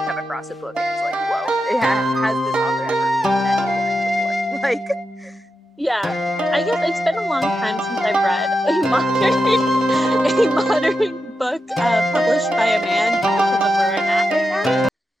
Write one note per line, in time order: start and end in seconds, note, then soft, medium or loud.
0.00 1.12 D#3 soft
0.00 0.21 G5 medium
0.07 0.13 G4 soft
0.75 1.10 F4 medium
0.75 1.13 F5 medium
1.12 1.46 G4 medium
1.12 1.47 G5 medium
1.46 1.82 A#4 medium
1.46 1.85 A#5 medium
1.81 3.94 C3 soft
1.81 2.51 C5 medium
1.81 2.13 C6 medium
2.15 2.21 D#6 medium
2.21 2.27 D#6 medium
2.26 2.58 C6 medium
2.54 2.88 A#4 medium
2.54 2.91 A#5 medium
2.89 3.22 A#4 medium
2.89 3.29 A#5 medium
3.24 5.35 G3 medium
3.24 3.58 G4 medium
3.24 3.63 G5 medium
3.58 4.95 F4 medium
3.63 3.68 G5 medium
3.67 5.02 F5 medium
6.03 8.14 F3 soft
6.03 6.37 F4 medium
6.08 6.14 G5 medium
6.13 6.44 F5 medium
6.39 6.72 D#4 medium
6.39 6.78 D#5 medium
6.73 7.39 F4 medium
6.73 7.10 F5 medium
7.11 7.48 F5 medium
7.11 7.16 G5 medium
7.42 9.19 G3 medium
7.42 7.76 G4 medium
7.46 7.81 G5 medium
7.79 7.96 G4 medium
7.79 7.97 G5 medium
7.97 8.14 F4 medium
7.97 8.02 G5 medium
8.01 8.17 F5 medium
8.14 8.81 G4 medium
8.14 8.69 G5 medium
8.68 8.84 A#5 medium
8.83 11.02 C3 soft
8.83 8.92 C5 medium
8.83 10.99 C6 medium
8.93 8.98 C5 soft
9.00 9.07 C5 medium
9.09 9.14 C5 soft
9.15 9.22 C5 medium
9.21 10.65 G3 soft
9.21 9.30 C5 soft
9.32 9.37 C5 soft
9.38 9.43 C5 soft
9.45 9.51 C5 soft
9.52 9.59 C5 soft
9.57 11.03 C4 soft
9.57 9.66 C5 soft
9.67 9.73 C5 soft
9.74 9.80 C5 soft
9.81 9.88 C5 soft
9.89 9.95 C5 soft
9.93 11.41 D#4 soft
9.93 10.04 C5 soft
10.05 10.10 C5 soft
10.12 10.18 C5 soft
10.19 10.27 C5 soft
10.28 11.78 G4 soft
10.28 10.35 C5 soft
10.37 10.43 C5 soft
10.44 10.50 C5 soft
10.51 10.57 C5 soft
10.58 10.65 C5 soft
10.66 10.74 C5 medium
10.75 10.82 C5 soft
10.83 10.90 C5 medium
11.69 11.81 G5 medium
11.76 13.94 F3 medium
11.76 12.12 F4 medium
11.76 12.18 F5 medium
12.15 12.49 D#4 medium
12.15 12.43 D#5 medium
12.44 12.53 G5 medium
12.52 12.59 F4 medium
12.52 12.87 F5 medium
12.61 12.67 F4 soft
12.69 12.75 F4 medium
12.77 12.82 F4 soft
12.83 12.90 F4 soft
12.83 13.24 F5 medium
12.92 12.97 F4 soft
12.98 13.05 F4 medium
13.07 13.12 F4 soft
13.13 13.20 F4 medium
13.22 14.83 G3 medium
13.22 13.37 G4 medium
13.22 13.29 G5 medium
13.28 13.39 A#5 medium
13.38 13.59 G4 medium
13.38 13.59 G5 medium
13.60 13.93 G4 medium
13.60 13.89 G5 medium
13.89 13.99 G5 medium
13.97 14.29 F4 medium
13.97 14.32 F5 medium
14.31 14.64 D#4 medium
14.31 14.66 D#5 medium
14.64 14.89 C3 medium
14.64 14.89 C4 medium
14.64 14.89 C5 loud
14.84 14.89 G3 soft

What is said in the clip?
come across a book and it's like, whoa, has this author ever met a woman before? Like, yeah, I guess it's been a long time since I've read a modern a modern book uh, published by a man because of where I'm at right now.